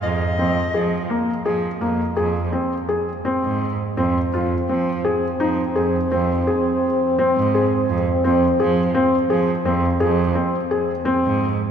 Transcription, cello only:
\new Staff \with { instrumentName = "Cello" } { \clef bass \time 11/8 \key f \minor \tempo 4 = 84 f,16 r16 f,16 r16 f8 r8 f16 r16 f,16 r16 f,8 r4 r16 aes,8 r16 | f,16 r16 f,16 r16 f8 r8 f16 r16 f,16 r16 f,8 r4 r16 aes,8 r16 | f,16 r16 f,16 r16 f8 r8 f16 r16 f,16 r16 f,8 r4 r16 aes,8 r16 | }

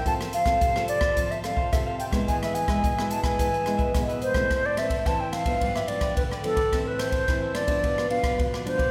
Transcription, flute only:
\new Staff \with { instrumentName = "Flute" } { \time 4/4 \key a \minor \tempo 4 = 108 a''8 f''4 d''8. e''16 f''8 e''16 f''16 g''8 | gis''16 e''16 gis''4 a''16 gis''4. r16 c''8~ | c''16 d''16 e''8 a''16 g''16 f''8. e''16 d''8 b'8 a'8~ | a'16 b'16 c''4 d''4 f''4 c''8 | }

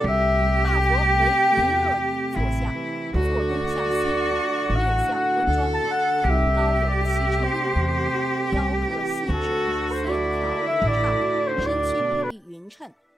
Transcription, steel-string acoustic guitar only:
\new Staff \with { instrumentName = "Steel-string acoustic guitar" } { \time 4/4 \key d \mixolydian \tempo 4 = 78 << { r8 g8 g'8 c'4 g'8 c'4 | <d a d' fis'>8 a8 fis'8 d'4 fis'8 d'4 | r8 g8 g'8 c'4 g'8 c'4 | r8 a8 fis'8 d'4 fis'4. | } \\ { c2 c4. e8 | d,2 a,4. d8 | c2 c4. e8 | d,2 a,4 a,8 b,8 | } >> }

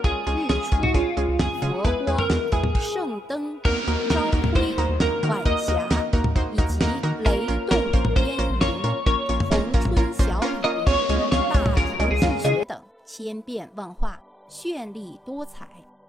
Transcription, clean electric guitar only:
\new Staff \with { instrumentName = "Clean electric guitar" } { \time 4/4 \key ees \dorian \tempo 4 = 133 aes'4 aes'8. ges'16 f'4 aes'4 | b'8. bes'8. gis'4. r4 | bes'4 bes'4 c''4 bes'4 | ees''4. r2 r8 |
bes'4 bes'4 c''4 des''4 | des''4. r2 ees''8 | des''4 des''4 bes'8. aes'8. aes'8 | }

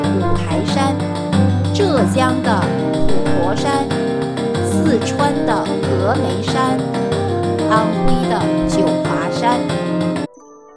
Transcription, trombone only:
\new Staff \with { instrumentName = "Trombone" } { \time 4/4 \key c \minor \tempo 4 = 93 d'16 f'8 ees'16 d'8 d'8 c'16 b16 d'8 f'16 ees'8 c'16~ | c'16 ees'8 d'8. c'16 bes4~ bes16 f'16 ees'8 c'16~ | c'16 ees'8 d'16 c'8 c'8 bes16 aes16 bes8 g'16 f'8 ees'16~ | ees'16 g'8 f'16 ees'8 ees'8 d'16 c'16 d'8 c'16 ees'8 d'16 | }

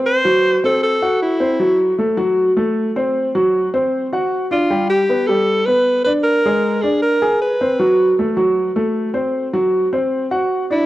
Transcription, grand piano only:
\new Staff \with { instrumentName = "Grand piano" } { \time 4/4 \key d \mixolydian \tempo 4 = 155 <c' c''>8 <fis fis'>4 <c' c''>4 <fis' fis''>4 <c' c''>8 | <fis fis'>4 <a a'>8 <fis fis'>4 <a a'>4 <c' c''>8~ | <c' c''>8 <fis fis'>4 <c' c''>4 <fis' fis''>4 <d' d''>8 | <g g'>4 <b b'>8 <g g'>4 <b b'>4 <d' d''>8~ |
<d' d''>8 <gis gis'>4 <d' d''>4 <gis' gis''>4 <c' c''>8 | <fis fis'>4 <a a'>8 <fis fis'>4 <a a'>4 <c' c''>8~ | <c' c''>8 <fis fis'>4 <c' c''>4 <fis' fis''>4 <d' d''>8 | }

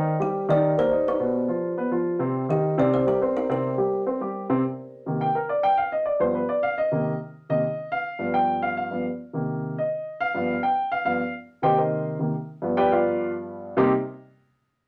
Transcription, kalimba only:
\new Staff \with { instrumentName = "Kalimba" } { \time 4/4 \key c \minor \tempo 4 = 210 r8 g'4 d''4 c''4 b'8~ | b'4. r2 r8 | r8 g'4 d''8 c''8 bes'4 bes'8 | bes'2. r4 |
r1 | r1 | r1 | r1 |
r1 | r1 | r1 | r1 |
r1 | }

